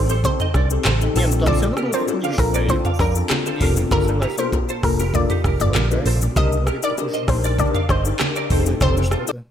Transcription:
Already playing: picked electric bass A1, tine electric piano C4 D#4 G4 A4
0.09 clean electric guitar A4 C5, shaker
0.24 tine electric piano C4 D#4 G4 A4, synth pluck C5, kick, low conga, shaker
0.40 clean electric guitar C5 D#5, mid tom, shaker
0.54 picked electric bass C2, clean electric guitar A#4 D5, kick, cross-stick, low bongo, shaker
0.70 tine electric piano C4 D#4 G4 A4, shaker
0.85 picked electric bass A1, clean electric guitar A4 C5, cross-stick, clap, high bongo, low conga, shaker
1.01 tine electric piano C4 D#4 G4 A4, shaker
1.16 picked electric bass A#1, tine electric piano C4 D4 F4 A4, clean electric guitar F4 A4, open hi-hat, shaker
1.31 low bongo, shaker
1.46 tine electric piano C4 D4 F4 A4, clean electric guitar A4 C5, synth pluck D5, kick, cross-stick, low conga, shaker
1.62 shaker
1.77 clean electric guitar G4 A#4, cross-stick, shaker
1.93 tine electric piano C4 D4 F4 A4, clean electric guitar A#4 D5, synth pluck C5, shaker
2.08 high bongo, shaker
2.24 clean electric guitar D5 F5, shaker
2.38 picked electric bass A#1, tine electric piano C4 D4 F4 A4, synth pluck A#4, kick, cross-stick, open hi-hat, shaker
2.54 clean electric guitar A#4 D5, shaker
2.69 tine electric piano C4 D4 F4 A4, synth pluck C5, kick, low conga, shaker
2.85 clean electric guitar D5 F5, mid tom, shaker
2.99 picked electric bass F2, synth pluck A#4, clean electric guitar A#4 D5, kick, cross-stick, low bongo, shaker
3.15 tine electric piano C4 D4 F4 A4, shaker
3.30 cross-stick, clap, high bongo, low conga, shaker
3.46 clean electric guitar A4 C5, shaker
3.60 picked electric bass F1, tine electric piano C4 D4 F4 A4, clean electric guitar G4 A#4, kick, open hi-hat, shaker
3.76 low bongo, shaker
3.91 picked electric bass G1, tine electric piano A#3 D4 F4 A4, clean electric guitar G4 A#4, synth pluck A#4, kick, cross-stick, low conga, shaker
4.08 shaker
4.22 clean electric guitar D#4 G4, cross-stick, high bongo, shaker
4.38 tine electric piano A#3 D4 F4 A4, clean electric guitar G4 A#4, synth pluck C5, shaker
4.52 kick, high bongo, shaker
4.69 clean electric guitar A4 C5, shaker
4.83 picked electric bass F1, tine electric piano A#3 D4 F4 A4, synth pluck A#4, kick, cross-stick, open hi-hat, shaker
4.99 clean electric guitar G4 A#4, high bongo, shaker
5.14 tine electric piano A#3 D4 F4 A4, synth pluck D5, kick, low conga, shaker
5.30 clean electric guitar D#4 G4, mid tom, shaker
5.44 picked electric bass F1, clean electric guitar G4 A#4, kick, cross-stick, low bongo, shaker
5.60 picked electric bass G1, tine electric piano A#3 D4 F4 A4, synth pluck D5, mid tom, shaker
5.75 picked electric bass A#1, clean electric guitar G4 A#4, cross-stick, clap, high bongo, low conga, shaker
5.91 tine electric piano A#3 D4 F4 A4, shaker
6.06 picked electric bass A#1, clean electric guitar A4 C5, open hi-hat, shaker
6.21 low bongo, shaker
6.36 picked electric bass C2, tine electric piano D4 D#4 G4 A#4, clean electric guitar G4 C5, synth pluck D#5, kick, cross-stick, low conga, shaker
6.52 shaker
6.67 clean electric guitar G4 A#4, cross-stick, shaker
6.83 tine electric piano D4 D#4 G4 A#4, clean electric guitar A#4 D5, synth pluck D5, shaker
6.98 high bongo, shaker
7.14 clean electric guitar C5 D#5, shaker
7.28 picked electric bass A#1, tine electric piano D4 D#4 G4 A#4, synth pluck C5, kick, cross-stick, open hi-hat, shaker
7.44 clean electric guitar A#4 D5, shaker
7.58 tine electric piano D4 D#4 G4 A#4, synth pluck D5, kick, low conga, shaker
7.75 clean electric guitar D5 F5, mid tom, shaker
7.89 picked electric bass G1, synth pluck C5, clean electric guitar C5 D#5, kick, cross-stick, low bongo, shaker
8.05 tine electric piano D4 D#4 G4 A#4, shaker
8.19 cross-stick, clap, high bongo, low conga, shaker
8.36 clean electric guitar A#4 D5, shaker
8.50 picked electric bass F1, tine electric piano C4 D#4 G4 A4, clean electric guitar A4 C5, kick, open hi-hat, shaker
8.66 low bongo, shaker
8.81 picked electric bass F1, tine electric piano C4 D#4 G4 A4, clean electric guitar A4 C5, synth pluck C5, kick, cross-stick, low conga, shaker
8.97 shaker
9.11 clean electric guitar F4 A4, cross-stick, shaker
9.27 tine electric piano C4 D#4 G4 A4, clean electric guitar C5, shaker

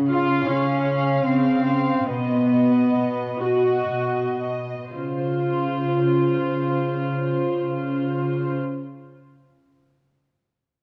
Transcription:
Already playing: cello section C#3
0.09 viola section F4, violin section F5
0.46 cello section C#3, viola section C#4
0.86 violin section F5
1.25 cello section C#3, viola section C4
1.66 violin section F5
2.06 cello section B2, viola section B3, violin section D#5
2.48 violin section D#5
2.95 cello section B2
3.41 viola section F#4, violin section D#5
3.89 cello section B2
4.40 violin section D#5
4.91 cello section C#3, viola section F4, violin section C5

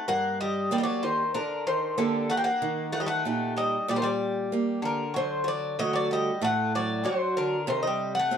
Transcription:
0.08 steel-string acoustic guitar G2, bouzouki A#3 F#5
0.41 bouzouki G3 D#5
0.71 bouzouki G3 D5, steel-string acoustic guitar A#3 D4 G4
0.78 bouzouki G3 D#5
0.84 bouzouki F#3 D5
1.03 bouzouki D#3 C5
1.34 bouzouki D3 A#4, steel-string acoustic guitar D4
1.67 bouzouki D#3 C5
1.98 bouzouki D3 A4, steel-string acoustic guitar A#3 D4 G4
2.30 bouzouki A3 F#5
2.37 bouzouki A#3 G5
2.44 bouzouki A#3 F#5
2.62 steel-string acoustic guitar D#3
2.92 bouzouki A3 F#5
3.00 bouzouki G3 D#5
3.06 bouzouki A3 F#5
3.25 steel-string acoustic guitar A#2 D#4 G4
3.56 bouzouki G3 D#5
3.88 steel-string acoustic guitar A#2, bouzouki G3 D5
3.96 bouzouki D#3 C5
4.02 bouzouki G3 D5
4.52 steel-string acoustic guitar A#3 G4
4.82 bouzouki D3 A#4
5.14 steel-string acoustic guitar D3, bouzouki F#3 C5
5.44 bouzouki F#3
5.48 bouzouki D5
5.79 steel-string acoustic guitar D3 A3 F#4, bouzouki F#3 D#5
5.93 bouzouki F#3 D5
6.11 bouzouki G3 D#5
6.42 steel-string acoustic guitar A2, bouzouki A3 F#5
6.75 bouzouki F#3 D5
7.04 steel-string acoustic guitar F#3 D4 F#4, bouzouki F#3 C5
7.37 bouzouki D3 A#4
7.67 steel-string acoustic guitar C3, bouzouki D#3 C5
7.83 bouzouki D#5
7.87 bouzouki G3
8.15 bouzouki F#5
8.19 bouzouki A3
8.31 steel-string acoustic guitar C4 D#4 G4

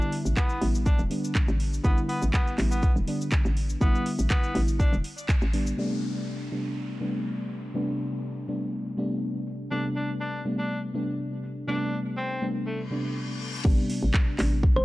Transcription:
Already playing: fm electric piano D3 G3 B3 E4, tenor saxophone D4
0.02 cabasa
0.12 open hi-hat
0.25 fm bass A1, cabasa
0.37 tenor saxophone B3, kick, clap, cabasa
0.49 cabasa
0.61 fm bass A1, fm electric piano D3 G3 B3 E4, open hi-hat
0.75 cabasa
0.86 tenor saxophone D4, kick, cabasa
0.99 fm bass E1, cabasa
1.10 fm electric piano D3 G3 B3 D4, open hi-hat
1.24 cabasa
1.35 kick, clap, cabasa
1.48 fm bass A1, cabasa
1.60 open hi-hat
1.74 cabasa
1.84 fm bass A1, fm electric piano D3 G3 B3 E4, tenor saxophone B3, kick, cabasa
1.97 cabasa
2.09 tenor saxophone B3, open hi-hat
2.22 fm bass A1, cabasa
2.34 tenor saxophone B3, kick, clap, cabasa
2.47 cabasa
2.58 fm bass A1, fm electric piano D3 G3 B3 E4, clap, open hi-hat
2.71 tenor saxophone B3, cabasa
2.83 kick, cabasa
2.96 fm bass E1, cabasa
3.07 fm electric piano D3 G3 B3 D4, open hi-hat
3.21 cabasa
3.31 kick, clap, cabasa
3.45 fm bass A1, cabasa
3.57 open hi-hat
3.69 cabasa
3.81 fm bass A1, fm electric piano D3 G3 B3 E4, tenor saxophone B3, kick, cabasa
3.95 cabasa
4.06 open hi-hat
4.19 fm bass A1, cabasa
4.30 tenor saxophone B3, kick, clap, cabasa
4.43 cabasa
4.55 fm bass A1, fm electric piano D3 G3 B3 E4, open hi-hat
4.68 cabasa
4.80 tenor saxophone D4, kick, cabasa
4.93 fm bass E1, cabasa
5.04 open hi-hat
5.18 cabasa
5.29 kick, clap, cabasa
5.42 fm bass A1, cabasa
5.53 fm electric piano D3 G3 B3 D4, open hi-hat
5.67 cabasa
5.77 fm electric piano C3 G3 A3 B3 D4, downlifter
6.03 open hi-hat
6.51 fm electric piano C3 G3 A3 B3 D4
7.00 fm electric piano C3 G3 A3 B3 D4
7.50 open hi-hat
7.74 fm electric piano C3 G3 A3 B3 D4
7.99 open hi-hat
8.48 fm electric piano C3 G3 A3 B3 D4, open hi-hat
8.97 fm electric piano C3 G3 A3 B3 D4, open hi-hat
9.47 open hi-hat
9.71 fm electric piano C3 G3 A3 B3 D4, tenor saxophone D4
9.96 tenor saxophone D4, open hi-hat
10.21 tenor saxophone D4
10.45 fm electric piano C3 G3 A3 B3 D4, open hi-hat
10.58 tenor saxophone D4
10.94 fm electric piano C3 G3 A3 B3 D4, open hi-hat
11.44 open hi-hat
11.67 fm electric piano C3 G3 A3 B3 D4, tenor saxophone D4
11.93 open hi-hat
12.17 tenor saxophone C4
12.42 fm electric piano C3 G3 A3 B3 D4, open hi-hat
12.66 tenor saxophone A3, reverse cymbal
12.90 fm electric piano C3 G3 A3 B3 D4, open hi-hat
13.40 open hi-hat
13.64 fm bass A1, fm electric piano C3 G3 B3 D4, kick, crash
13.90 open hi-hat
14.03 fm bass A1
14.14 kick, clap
14.38 fm bass A1, fm electric piano C3 G3 B3 D4, clap, open hi-hat
14.63 kick
14.76 fm bass E1, synth pluck C5

